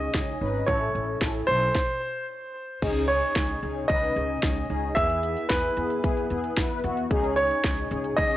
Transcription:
Already playing: analog polysynth C#4 D#4 G#4, grand piano D#5
0.14 upright bass C#2, analog polysynth C#4 D#4 G#4, kick, snare
0.41 upright bass G#1, analog polysynth C#4 D#4 B4
0.67 upright bass A1, analog polysynth C#4 E4 A4, grand piano C#5, kick
0.95 upright bass A1, analog polysynth C#4 E4 A4
1.21 upright bass A1, analog polysynth C#4 E4 A4, kick, snare
1.47 upright bass B1, analog polysynth C#4 E4 A4, grand piano C5
1.75 kick, snare
2.82 upright bass C#2, analog polysynth C#4 D#4 G#4, kick, crash
3.08 analog polysynth C#4 D#4 G#4, grand piano C#5
3.36 upright bass C#2, analog polysynth C#4 D#4 G#4, kick, snare
3.63 upright bass C#2, analog polysynth C#4 D#4 G#4
3.88 upright bass C#2, analog polysynth C#4 D#4 B4, grand piano D#5, kick
4.16 upright bass C#2, analog polysynth C#4 D#4 G#4
4.43 upright bass C#2, analog polysynth C#4 D#4 G#4, kick, snare
4.70 upright bass C#2, analog polysynth C#4 D#4 G#4
4.95 upright bass E2, analog polysynth B3 E4 G#4, grand piano E5, kick, closed hi-hat
5.10 closed hi-hat
5.23 analog polysynth B3 E4 G#4, closed hi-hat
5.37 closed hi-hat
5.49 upright bass E2, analog polysynth B3 E4 G#4, grand piano B4, kick, snare, closed hi-hat
5.63 closed hi-hat
5.77 upright bass E2, analog polysynth B3 E4 G#4, closed hi-hat
5.90 closed hi-hat
6.04 upright bass E2, analog polysynth B3 E4 G#4, kick, closed hi-hat
6.17 closed hi-hat
6.30 upright bass E2, analog polysynth B3 E4 G#4, closed hi-hat
6.44 closed hi-hat
6.57 upright bass E2, analog polysynth B3 E4 B4, kick, snare, closed hi-hat
6.71 closed hi-hat
6.84 upright bass E2, analog polysynth B3 E4 F#4, closed hi-hat
6.97 closed hi-hat
7.11 upright bass C#2, analog polysynth C#4 D#4 G#4, kick, closed hi-hat
7.24 closed hi-hat
7.36 analog polysynth C#4 D#4 G#4, grand piano C#5, closed hi-hat
7.51 closed hi-hat
7.64 upright bass C#2, analog polysynth C#4 D#4 G#4, kick, snare, closed hi-hat
7.78 closed hi-hat
7.91 upright bass C#2, analog polysynth C#4 D#4 G#4, closed hi-hat
8.04 closed hi-hat
8.17 upright bass C#2, analog polysynth C#4 D#4 G#4, grand piano D#5, kick, closed hi-hat
8.31 closed hi-hat

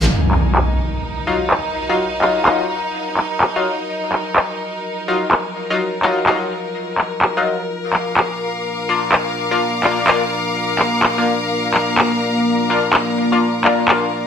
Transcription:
Already playing: string section G#5
0.08 string section D#4, analog synth pad F4 F#4 D#5, impact
0.27 string section A#4
0.31 clap
0.55 clap
1.27 synth stab F#3 D#4 F4
1.50 clap
1.89 synth stab F#3 D#4 F4
2.22 synth stab F#3 D#4 F4, clap
2.46 synth stab F#3 D#4 F4, clap
3.17 clap
3.41 clap
3.56 synth stab F#3 D#4 F4
4.12 clap
4.36 clap
5.08 synth stab F#3 D#4 F4
5.31 clap
5.70 synth stab F#3 D#4 F4
6.03 synth stab F#3 D#4 F4, clap
6.27 synth stab F#3 D#4 F4, clap
6.98 clap
7.22 clap
7.37 synth stab F#3 D#4 F4
7.70 analog synth pad A#3 D5
7.84 string section F5 D6
7.93 clap
8.17 string section A#5, clap
8.89 synth stab A#3 D4 F4
9.12 clap
9.51 synth stab A#3 D4 F4
9.84 synth stab A#3 D4 F4, clap
10.07 synth stab A#3 D4 F4, clap
10.79 clap
11.03 clap
11.18 synth stab A#3 D4 F4
11.74 clap
11.98 clap
12.70 synth stab A#3 D4 F4
12.93 clap
13.32 synth stab A#3 D4 F4
13.65 synth stab A#3 D4 F4, clap
13.88 synth stab A#3 D4 F4, clap

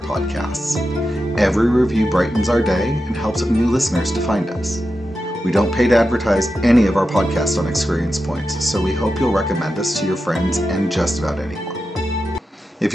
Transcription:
Already playing: 808-style bass D2, tine electric piano F3 D4 F4 A4, steel-string acoustic guitar G4
0.15 808-style bass C#2, steel-string acoustic guitar F4
0.36 steel-string acoustic guitar D4
0.53 tine electric piano D3 D4 F4
0.57 tine electric piano A4
0.70 tine electric piano D3 D4
0.75 808-style bass D2, steel-string acoustic guitar E4, tine electric piano F4 A4
0.95 steel-string acoustic guitar F4
1.15 steel-string acoustic guitar G4
1.35 808-style bass D2
1.95 steel-string acoustic guitar A4
2.15 steel-string acoustic guitar A#4
2.35 808-style bass D2, steel-string acoustic guitar A4
2.66 steel-string acoustic guitar G4
2.76 steel-string acoustic guitar A4
3.15 steel-string acoustic guitar G4
3.35 808-style bass D2, steel-string acoustic guitar F4
3.54 steel-string acoustic guitar D4
3.75 808-style bass D3
3.85 808-style bass D2
3.90 tine electric piano F3 D4
3.95 808-style bass D2, steel-string acoustic guitar E4, tine electric piano F4
3.99 tine electric piano A4
4.15 steel-string acoustic guitar F4
4.35 steel-string acoustic guitar G4
4.55 808-style bass D2
5.15 steel-string acoustic guitar A4
5.35 steel-string acoustic guitar A#4
5.55 808-style bass D2, steel-string acoustic guitar A4
5.85 steel-string acoustic guitar G4
5.95 steel-string acoustic guitar A4
6.36 steel-string acoustic guitar G4
6.55 808-style bass C#2, steel-string acoustic guitar F4
6.76 steel-string acoustic guitar D4
6.93 tine electric piano D3 D4 F4
6.97 tine electric piano A4
7.10 tine electric piano D3 D4
7.15 808-style bass D2, steel-string acoustic guitar E4, tine electric piano F4 A4
7.35 steel-string acoustic guitar F4
7.55 steel-string acoustic guitar G4
7.75 808-style bass D2
8.35 steel-string acoustic guitar A4
8.55 steel-string acoustic guitar A#4
8.75 808-style bass D2, steel-string acoustic guitar A4
9.06 steel-string acoustic guitar G4
9.16 steel-string acoustic guitar A4
9.55 steel-string acoustic guitar G4
9.76 steel-string acoustic guitar F4
9.95 steel-string acoustic guitar D4
10.30 tine electric piano F3 D4
10.35 808-style bass D2, steel-string acoustic guitar E4, tine electric piano F4
10.39 tine electric piano A4
10.55 steel-string acoustic guitar F4
10.76 steel-string acoustic guitar G4
10.95 808-style bass D2
11.55 steel-string acoustic guitar A4
11.75 steel-string acoustic guitar A#4
11.95 808-style bass D2, steel-string acoustic guitar A4
12.25 steel-string acoustic guitar G4
12.35 steel-string acoustic guitar A4

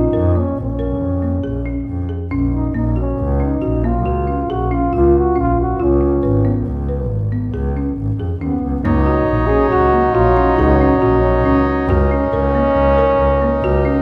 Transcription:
Already playing: marimba C#4, trombone D#4
0.13 double bass F2, marimba A#4
0.35 marimba A#3, trombone C#4
0.58 double bass A#1, trombone C#4
0.79 marimba A#4
1.01 double bass F2
1.22 marimba A#3
1.44 double bass A#1, marimba G#4
1.66 marimba C#4
1.88 double bass F2
2.09 marimba G#4
2.31 double bass A#1, marimba C#4
2.54 trombone D#4
2.74 double bass A#1, marimba A#3, trombone D#4
2.96 marimba F#4
3.01 trombone C#4
3.18 double bass C#2
3.40 marimba C#4
3.44 trombone D#4
3.62 double bass A#1, marimba F#4
3.84 marimba A#3, trombone F4
4.06 double bass C#2, marimba F#4
4.27 marimba C#4
4.50 double bass A#1, trombone F#4, marimba G#4
4.71 marimba C#4, trombone F4
4.93 double bass C#2, marimba F4, trombone F4
5.18 trombone F#4
5.36 double bass A#1, marimba C#4
5.40 trombone F4
5.61 trombone F#4
5.80 double bass C#2, trombone C#4, marimba F4
6.01 marimba C#4
6.23 double bass G#1, marimba B4
6.45 marimba B3
6.66 double bass C#2
6.89 marimba B4
7.10 double bass G#1
7.32 marimba B3
7.54 double bass C#2, marimba G#4
7.77 marimba C#4
7.97 double bass G#1
8.19 double bass F2, marimba G#4
8.41 double bass D#2, trombone B3, marimba C#4
8.63 double bass C#2
8.84 double bass C#2, french horn F#3, marimba A#3, trombone D#4, harmonium D#4 C#5 D#5, frame drum
9.06 marimba F#4
9.28 double bass A#1
9.47 marimba C#4, trombone G#4
9.70 double bass C#2, trombone F#4, marimba F#4, frame drum
9.93 marimba A#3
10.13 double bass A#1, trombone F4, marimba F#4
10.37 marimba C#4, frame drum
10.57 double bass C#2, trombone D#4, marimba G#4
10.80 marimba C#4, frame drum
11.00 double bass A#1, trombone C#4, marimba F#4
11.22 trombone C#4
11.45 double bass C#2, marimba C#4, frame drum
11.88 double bass C#2, french horn C#4, marimba F#4, harmonium A#4, frame drum
12.11 marimba C#4
12.32 double bass C#2, marimba A#4
12.55 marimba A#3
12.75 double bass C#2, frame drum
12.98 marimba A#4
13.19 double bass C#2
13.42 marimba A#3
13.62 double bass C#2, marimba F#4
13.85 marimba C#4, frame drum

